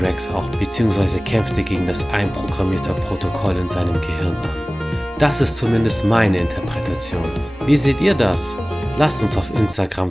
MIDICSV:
0, 0, Header, 1, 6, 480
1, 0, Start_track
1, 0, Tempo, 487805
1, 43, Time_signature, 4, 2, 24, 8
1, 9575, End_track
2, 0, Start_track
2, 0, Title_t, "Alto saxophone"
2, 0, Program_c, 0, 65
2, 45, Note_on_c, 0, 68, 97
2, 336, Note_off_c, 0, 68, 0
2, 525, Note_on_c, 0, 68, 87
2, 743, Note_off_c, 0, 68, 0
2, 887, Note_on_c, 0, 68, 90
2, 1177, Note_off_c, 0, 68, 0
2, 1365, Note_on_c, 0, 65, 90
2, 1583, Note_off_c, 0, 65, 0
2, 1725, Note_on_c, 0, 65, 80
2, 1870, Note_off_c, 0, 65, 0
2, 1964, Note_on_c, 0, 68, 92
2, 2255, Note_off_c, 0, 68, 0
2, 2446, Note_on_c, 0, 68, 87
2, 2663, Note_off_c, 0, 68, 0
2, 2805, Note_on_c, 0, 72, 81
2, 3096, Note_off_c, 0, 72, 0
2, 3285, Note_on_c, 0, 73, 87
2, 3503, Note_off_c, 0, 73, 0
2, 3644, Note_on_c, 0, 75, 81
2, 3790, Note_off_c, 0, 75, 0
2, 3885, Note_on_c, 0, 70, 92
2, 4176, Note_off_c, 0, 70, 0
2, 4366, Note_on_c, 0, 70, 86
2, 4583, Note_off_c, 0, 70, 0
2, 4725, Note_on_c, 0, 70, 87
2, 5016, Note_off_c, 0, 70, 0
2, 5204, Note_on_c, 0, 65, 88
2, 5422, Note_off_c, 0, 65, 0
2, 5563, Note_on_c, 0, 66, 83
2, 5709, Note_off_c, 0, 66, 0
2, 5804, Note_on_c, 0, 72, 96
2, 6095, Note_off_c, 0, 72, 0
2, 6285, Note_on_c, 0, 72, 88
2, 6503, Note_off_c, 0, 72, 0
2, 6645, Note_on_c, 0, 72, 85
2, 6935, Note_off_c, 0, 72, 0
2, 7123, Note_on_c, 0, 68, 90
2, 7342, Note_off_c, 0, 68, 0
2, 7484, Note_on_c, 0, 68, 83
2, 7630, Note_off_c, 0, 68, 0
2, 7724, Note_on_c, 0, 68, 101
2, 8015, Note_off_c, 0, 68, 0
2, 8204, Note_on_c, 0, 68, 93
2, 8422, Note_off_c, 0, 68, 0
2, 8564, Note_on_c, 0, 68, 88
2, 8855, Note_off_c, 0, 68, 0
2, 9045, Note_on_c, 0, 65, 92
2, 9263, Note_off_c, 0, 65, 0
2, 9404, Note_on_c, 0, 65, 83
2, 9550, Note_off_c, 0, 65, 0
2, 9575, End_track
3, 0, Start_track
3, 0, Title_t, "String section"
3, 0, Program_c, 1, 48
3, 0, Note_on_c, 1, 60, 69
3, 43, Note_on_c, 1, 56, 74
3, 43, Note_on_c, 1, 65, 85
3, 1925, Note_off_c, 1, 60, 0
3, 1964, Note_on_c, 1, 61, 71
3, 3845, Note_off_c, 1, 56, 0
3, 3864, Note_off_c, 1, 61, 0
3, 3883, Note_on_c, 1, 58, 78
3, 3883, Note_on_c, 1, 63, 72
3, 5764, Note_off_c, 1, 65, 0
3, 5784, Note_off_c, 1, 63, 0
3, 5804, Note_on_c, 1, 60, 75
3, 5804, Note_on_c, 1, 61, 86
3, 7685, Note_off_c, 1, 58, 0
3, 7705, Note_off_c, 1, 61, 0
3, 7723, Note_on_c, 1, 56, 79
3, 7723, Note_on_c, 1, 65, 88
3, 9575, Note_off_c, 1, 56, 0
3, 9575, Note_off_c, 1, 60, 0
3, 9575, Note_off_c, 1, 65, 0
3, 9575, End_track
4, 0, Start_track
4, 0, Title_t, "Synth arpeggio sound"
4, 0, Program_c, 2, 84
4, 43, Note_on_c, 2, 53, 76
4, 144, Note_off_c, 2, 53, 0
4, 283, Note_on_c, 2, 53, 75
4, 397, Note_off_c, 2, 53, 0
4, 402, Note_on_c, 2, 65, 68
4, 517, Note_off_c, 2, 65, 0
4, 522, Note_on_c, 2, 53, 95
4, 583, Note_off_c, 2, 53, 0
4, 762, Note_on_c, 2, 58, 100
4, 864, Note_off_c, 2, 58, 0
4, 882, Note_on_c, 2, 53, 75
4, 943, Note_off_c, 2, 53, 0
4, 1002, Note_on_c, 2, 56, 82
4, 1104, Note_off_c, 2, 56, 0
4, 1242, Note_on_c, 2, 53, 73
4, 1357, Note_off_c, 2, 53, 0
4, 1363, Note_on_c, 2, 65, 75
4, 1477, Note_off_c, 2, 65, 0
4, 1483, Note_on_c, 2, 53, 101
4, 1544, Note_off_c, 2, 53, 0
4, 1723, Note_on_c, 2, 58, 100
4, 1824, Note_off_c, 2, 58, 0
4, 1843, Note_on_c, 2, 53, 76
4, 1904, Note_off_c, 2, 53, 0
4, 1963, Note_on_c, 2, 49, 79
4, 2064, Note_off_c, 2, 49, 0
4, 2203, Note_on_c, 2, 49, 76
4, 2317, Note_off_c, 2, 49, 0
4, 2323, Note_on_c, 2, 61, 74
4, 2438, Note_off_c, 2, 61, 0
4, 2443, Note_on_c, 2, 49, 94
4, 2504, Note_off_c, 2, 49, 0
4, 2683, Note_on_c, 2, 53, 97
4, 2784, Note_off_c, 2, 53, 0
4, 2803, Note_on_c, 2, 49, 74
4, 2864, Note_off_c, 2, 49, 0
4, 2923, Note_on_c, 2, 53, 81
4, 3024, Note_off_c, 2, 53, 0
4, 3163, Note_on_c, 2, 49, 70
4, 3278, Note_off_c, 2, 49, 0
4, 3284, Note_on_c, 2, 61, 72
4, 3398, Note_off_c, 2, 61, 0
4, 3402, Note_on_c, 2, 49, 99
4, 3464, Note_off_c, 2, 49, 0
4, 3643, Note_on_c, 2, 53, 97
4, 3744, Note_off_c, 2, 53, 0
4, 3763, Note_on_c, 2, 49, 77
4, 3824, Note_off_c, 2, 49, 0
4, 3883, Note_on_c, 2, 51, 80
4, 3984, Note_off_c, 2, 51, 0
4, 4123, Note_on_c, 2, 51, 75
4, 4237, Note_off_c, 2, 51, 0
4, 4243, Note_on_c, 2, 63, 71
4, 4358, Note_off_c, 2, 63, 0
4, 4364, Note_on_c, 2, 51, 94
4, 4424, Note_off_c, 2, 51, 0
4, 4604, Note_on_c, 2, 56, 98
4, 4705, Note_off_c, 2, 56, 0
4, 4724, Note_on_c, 2, 51, 73
4, 4785, Note_off_c, 2, 51, 0
4, 4844, Note_on_c, 2, 53, 83
4, 4945, Note_off_c, 2, 53, 0
4, 5084, Note_on_c, 2, 51, 72
4, 5198, Note_off_c, 2, 51, 0
4, 5203, Note_on_c, 2, 63, 78
4, 5318, Note_off_c, 2, 63, 0
4, 5324, Note_on_c, 2, 51, 98
4, 5384, Note_off_c, 2, 51, 0
4, 5564, Note_on_c, 2, 56, 99
4, 5665, Note_off_c, 2, 56, 0
4, 5684, Note_on_c, 2, 51, 79
4, 5744, Note_off_c, 2, 51, 0
4, 5804, Note_on_c, 2, 46, 76
4, 5905, Note_off_c, 2, 46, 0
4, 6043, Note_on_c, 2, 46, 74
4, 6157, Note_off_c, 2, 46, 0
4, 6163, Note_on_c, 2, 58, 71
4, 6277, Note_off_c, 2, 58, 0
4, 6283, Note_on_c, 2, 46, 96
4, 6344, Note_off_c, 2, 46, 0
4, 6523, Note_on_c, 2, 51, 98
4, 6624, Note_off_c, 2, 51, 0
4, 6643, Note_on_c, 2, 46, 74
4, 6704, Note_off_c, 2, 46, 0
4, 6763, Note_on_c, 2, 49, 85
4, 6864, Note_off_c, 2, 49, 0
4, 7004, Note_on_c, 2, 46, 70
4, 7118, Note_off_c, 2, 46, 0
4, 7123, Note_on_c, 2, 58, 75
4, 7238, Note_off_c, 2, 58, 0
4, 7243, Note_on_c, 2, 46, 101
4, 7304, Note_off_c, 2, 46, 0
4, 7484, Note_on_c, 2, 51, 99
4, 7585, Note_off_c, 2, 51, 0
4, 7603, Note_on_c, 2, 46, 77
4, 7664, Note_off_c, 2, 46, 0
4, 7723, Note_on_c, 2, 53, 80
4, 7824, Note_off_c, 2, 53, 0
4, 7963, Note_on_c, 2, 53, 75
4, 8077, Note_off_c, 2, 53, 0
4, 8083, Note_on_c, 2, 65, 70
4, 8198, Note_off_c, 2, 65, 0
4, 8203, Note_on_c, 2, 53, 95
4, 8264, Note_off_c, 2, 53, 0
4, 8443, Note_on_c, 2, 58, 105
4, 8544, Note_off_c, 2, 58, 0
4, 8564, Note_on_c, 2, 53, 74
4, 8625, Note_off_c, 2, 53, 0
4, 8684, Note_on_c, 2, 56, 84
4, 8785, Note_off_c, 2, 56, 0
4, 8924, Note_on_c, 2, 53, 70
4, 9038, Note_off_c, 2, 53, 0
4, 9045, Note_on_c, 2, 65, 76
4, 9158, Note_off_c, 2, 65, 0
4, 9166, Note_on_c, 2, 53, 104
4, 9225, Note_off_c, 2, 53, 0
4, 9404, Note_on_c, 2, 58, 99
4, 9505, Note_off_c, 2, 58, 0
4, 9525, Note_on_c, 2, 53, 78
4, 9575, Note_off_c, 2, 53, 0
4, 9575, End_track
5, 0, Start_track
5, 0, Title_t, "Analog synth bass"
5, 0, Program_c, 3, 38
5, 43, Note_on_c, 3, 29, 100
5, 151, Note_off_c, 3, 29, 0
5, 284, Note_on_c, 3, 29, 88
5, 392, Note_off_c, 3, 29, 0
5, 404, Note_on_c, 3, 36, 78
5, 511, Note_off_c, 3, 36, 0
5, 523, Note_on_c, 3, 29, 92
5, 631, Note_off_c, 3, 29, 0
5, 764, Note_on_c, 3, 29, 91
5, 871, Note_off_c, 3, 29, 0
5, 884, Note_on_c, 3, 29, 82
5, 991, Note_off_c, 3, 29, 0
5, 1004, Note_on_c, 3, 36, 97
5, 1111, Note_off_c, 3, 36, 0
5, 1244, Note_on_c, 3, 36, 92
5, 1352, Note_off_c, 3, 36, 0
5, 1364, Note_on_c, 3, 36, 77
5, 1471, Note_off_c, 3, 36, 0
5, 1484, Note_on_c, 3, 29, 94
5, 1591, Note_off_c, 3, 29, 0
5, 1724, Note_on_c, 3, 29, 87
5, 1832, Note_off_c, 3, 29, 0
5, 1845, Note_on_c, 3, 29, 79
5, 1952, Note_off_c, 3, 29, 0
5, 1964, Note_on_c, 3, 37, 99
5, 2072, Note_off_c, 3, 37, 0
5, 2204, Note_on_c, 3, 32, 90
5, 2312, Note_off_c, 3, 32, 0
5, 2325, Note_on_c, 3, 32, 78
5, 2432, Note_off_c, 3, 32, 0
5, 2444, Note_on_c, 3, 37, 92
5, 2552, Note_off_c, 3, 37, 0
5, 2684, Note_on_c, 3, 37, 89
5, 2792, Note_off_c, 3, 37, 0
5, 2804, Note_on_c, 3, 37, 78
5, 2912, Note_off_c, 3, 37, 0
5, 2924, Note_on_c, 3, 32, 94
5, 3032, Note_off_c, 3, 32, 0
5, 3165, Note_on_c, 3, 32, 93
5, 3272, Note_off_c, 3, 32, 0
5, 3284, Note_on_c, 3, 32, 74
5, 3392, Note_off_c, 3, 32, 0
5, 3404, Note_on_c, 3, 32, 95
5, 3512, Note_off_c, 3, 32, 0
5, 3644, Note_on_c, 3, 32, 92
5, 3752, Note_off_c, 3, 32, 0
5, 3764, Note_on_c, 3, 32, 77
5, 3871, Note_off_c, 3, 32, 0
5, 3884, Note_on_c, 3, 39, 99
5, 3991, Note_off_c, 3, 39, 0
5, 4124, Note_on_c, 3, 39, 86
5, 4231, Note_off_c, 3, 39, 0
5, 4244, Note_on_c, 3, 34, 77
5, 4351, Note_off_c, 3, 34, 0
5, 4364, Note_on_c, 3, 39, 94
5, 4472, Note_off_c, 3, 39, 0
5, 4604, Note_on_c, 3, 39, 88
5, 4711, Note_off_c, 3, 39, 0
5, 4724, Note_on_c, 3, 39, 78
5, 4832, Note_off_c, 3, 39, 0
5, 4844, Note_on_c, 3, 34, 99
5, 4952, Note_off_c, 3, 34, 0
5, 5085, Note_on_c, 3, 34, 91
5, 5192, Note_off_c, 3, 34, 0
5, 5205, Note_on_c, 3, 34, 77
5, 5312, Note_off_c, 3, 34, 0
5, 5325, Note_on_c, 3, 39, 98
5, 5432, Note_off_c, 3, 39, 0
5, 5564, Note_on_c, 3, 39, 86
5, 5671, Note_off_c, 3, 39, 0
5, 5684, Note_on_c, 3, 39, 77
5, 5791, Note_off_c, 3, 39, 0
5, 5805, Note_on_c, 3, 34, 99
5, 5912, Note_off_c, 3, 34, 0
5, 6044, Note_on_c, 3, 41, 90
5, 6151, Note_off_c, 3, 41, 0
5, 6163, Note_on_c, 3, 41, 76
5, 6271, Note_off_c, 3, 41, 0
5, 6284, Note_on_c, 3, 34, 96
5, 6392, Note_off_c, 3, 34, 0
5, 6524, Note_on_c, 3, 34, 88
5, 6631, Note_off_c, 3, 34, 0
5, 6644, Note_on_c, 3, 34, 80
5, 6751, Note_off_c, 3, 34, 0
5, 6765, Note_on_c, 3, 34, 98
5, 6872, Note_off_c, 3, 34, 0
5, 7003, Note_on_c, 3, 34, 92
5, 7111, Note_off_c, 3, 34, 0
5, 7124, Note_on_c, 3, 34, 78
5, 7231, Note_off_c, 3, 34, 0
5, 7244, Note_on_c, 3, 34, 97
5, 7352, Note_off_c, 3, 34, 0
5, 7483, Note_on_c, 3, 34, 91
5, 7591, Note_off_c, 3, 34, 0
5, 7603, Note_on_c, 3, 34, 78
5, 7711, Note_off_c, 3, 34, 0
5, 7724, Note_on_c, 3, 29, 98
5, 7832, Note_off_c, 3, 29, 0
5, 7963, Note_on_c, 3, 29, 89
5, 8071, Note_off_c, 3, 29, 0
5, 8083, Note_on_c, 3, 36, 76
5, 8191, Note_off_c, 3, 36, 0
5, 8204, Note_on_c, 3, 29, 96
5, 8312, Note_off_c, 3, 29, 0
5, 8443, Note_on_c, 3, 29, 90
5, 8551, Note_off_c, 3, 29, 0
5, 8563, Note_on_c, 3, 29, 77
5, 8671, Note_off_c, 3, 29, 0
5, 8684, Note_on_c, 3, 36, 99
5, 8792, Note_off_c, 3, 36, 0
5, 8924, Note_on_c, 3, 36, 92
5, 9031, Note_off_c, 3, 36, 0
5, 9044, Note_on_c, 3, 36, 76
5, 9151, Note_off_c, 3, 36, 0
5, 9164, Note_on_c, 3, 29, 98
5, 9272, Note_off_c, 3, 29, 0
5, 9404, Note_on_c, 3, 29, 90
5, 9512, Note_off_c, 3, 29, 0
5, 9524, Note_on_c, 3, 29, 78
5, 9575, Note_off_c, 3, 29, 0
5, 9575, End_track
6, 0, Start_track
6, 0, Title_t, "Drums"
6, 43, Note_on_c, 9, 36, 113
6, 142, Note_off_c, 9, 36, 0
6, 283, Note_on_c, 9, 46, 94
6, 381, Note_off_c, 9, 46, 0
6, 523, Note_on_c, 9, 36, 119
6, 622, Note_off_c, 9, 36, 0
6, 763, Note_on_c, 9, 46, 80
6, 862, Note_off_c, 9, 46, 0
6, 1003, Note_on_c, 9, 36, 113
6, 1102, Note_off_c, 9, 36, 0
6, 1243, Note_on_c, 9, 46, 88
6, 1341, Note_off_c, 9, 46, 0
6, 1483, Note_on_c, 9, 36, 117
6, 1582, Note_off_c, 9, 36, 0
6, 1723, Note_on_c, 9, 46, 83
6, 1821, Note_off_c, 9, 46, 0
6, 1964, Note_on_c, 9, 36, 115
6, 2062, Note_off_c, 9, 36, 0
6, 2204, Note_on_c, 9, 46, 97
6, 2302, Note_off_c, 9, 46, 0
6, 2444, Note_on_c, 9, 36, 119
6, 2542, Note_off_c, 9, 36, 0
6, 2683, Note_on_c, 9, 46, 80
6, 2781, Note_off_c, 9, 46, 0
6, 2924, Note_on_c, 9, 36, 117
6, 3022, Note_off_c, 9, 36, 0
6, 3163, Note_on_c, 9, 46, 86
6, 3262, Note_off_c, 9, 46, 0
6, 3404, Note_on_c, 9, 36, 116
6, 3502, Note_off_c, 9, 36, 0
6, 3643, Note_on_c, 9, 46, 84
6, 3741, Note_off_c, 9, 46, 0
6, 3884, Note_on_c, 9, 36, 107
6, 3982, Note_off_c, 9, 36, 0
6, 4123, Note_on_c, 9, 46, 104
6, 4221, Note_off_c, 9, 46, 0
6, 4364, Note_on_c, 9, 36, 110
6, 4462, Note_off_c, 9, 36, 0
6, 4603, Note_on_c, 9, 46, 82
6, 4702, Note_off_c, 9, 46, 0
6, 4844, Note_on_c, 9, 36, 110
6, 4942, Note_off_c, 9, 36, 0
6, 5083, Note_on_c, 9, 46, 93
6, 5182, Note_off_c, 9, 46, 0
6, 5324, Note_on_c, 9, 36, 112
6, 5422, Note_off_c, 9, 36, 0
6, 5564, Note_on_c, 9, 46, 89
6, 5662, Note_off_c, 9, 46, 0
6, 5804, Note_on_c, 9, 36, 102
6, 5902, Note_off_c, 9, 36, 0
6, 6043, Note_on_c, 9, 46, 102
6, 6142, Note_off_c, 9, 46, 0
6, 6284, Note_on_c, 9, 36, 108
6, 6382, Note_off_c, 9, 36, 0
6, 6523, Note_on_c, 9, 46, 90
6, 6621, Note_off_c, 9, 46, 0
6, 6764, Note_on_c, 9, 36, 107
6, 6862, Note_off_c, 9, 36, 0
6, 7003, Note_on_c, 9, 46, 98
6, 7101, Note_off_c, 9, 46, 0
6, 7244, Note_on_c, 9, 36, 111
6, 7342, Note_off_c, 9, 36, 0
6, 7483, Note_on_c, 9, 46, 94
6, 7581, Note_off_c, 9, 46, 0
6, 7724, Note_on_c, 9, 36, 102
6, 7822, Note_off_c, 9, 36, 0
6, 7963, Note_on_c, 9, 46, 111
6, 8062, Note_off_c, 9, 46, 0
6, 8204, Note_on_c, 9, 36, 114
6, 8302, Note_off_c, 9, 36, 0
6, 8443, Note_on_c, 9, 46, 94
6, 8542, Note_off_c, 9, 46, 0
6, 8684, Note_on_c, 9, 36, 108
6, 8782, Note_off_c, 9, 36, 0
6, 8923, Note_on_c, 9, 46, 97
6, 9022, Note_off_c, 9, 46, 0
6, 9164, Note_on_c, 9, 36, 111
6, 9262, Note_off_c, 9, 36, 0
6, 9403, Note_on_c, 9, 46, 90
6, 9502, Note_off_c, 9, 46, 0
6, 9575, End_track
0, 0, End_of_file